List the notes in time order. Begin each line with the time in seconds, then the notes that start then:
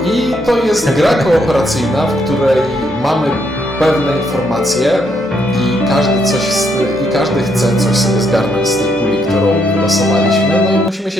Already playing: C2 C3 E3 A3 E4 A4 C5 E5
0.07 A4
0.32 D3 B4 E5
0.57 A4
0.82 E3 E4
1.08 A3
1.33 D2 F#3 A4
1.59 A2
1.83 G3 D4
2.07 A4
2.30 A3 D5
2.56 A4
2.82 D4
3.07 A3
3.30 C2 F#3 D5
3.57 C3
3.81 D4
4.06 A4
4.30 C5 D5
4.57 A4
4.82 D4
5.07 A3
5.29 B1 G3 B4
5.55 B2
5.80 D4 E5
6.05 G4
6.29 A3 D5
6.54 G4
6.79 D4 C5
7.05 G3
7.30 B1 G3 B4
7.55 B2
7.79 D4
8.04 G4
8.28 D3 B4 D5
8.53 G4
8.80 D4
9.04 G3
9.27 G2 G3 E5
9.51 E3
9.76 E4
10.02 G4
10.26 E5
10.50 G4
10.75 E4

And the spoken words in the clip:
I to jest gra kooperacyjna, w której mamy pewne informacje i każdy, coś i każdy chce coś sobie zgarnąć z tej puli, którą wylosowaliśmy, no i musimy się